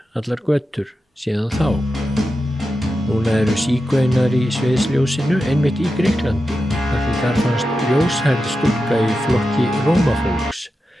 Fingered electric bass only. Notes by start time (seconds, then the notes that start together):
1.52 C#2
2.17 D#2
2.82 F2
3.47 F#2
4.12 G#2
4.76 F#2
5.41 F2
6.06 D#2
6.71 C#2
7.35 C#3
8.00 B2
8.65 A#2
9.29 G#2
9.95 C#2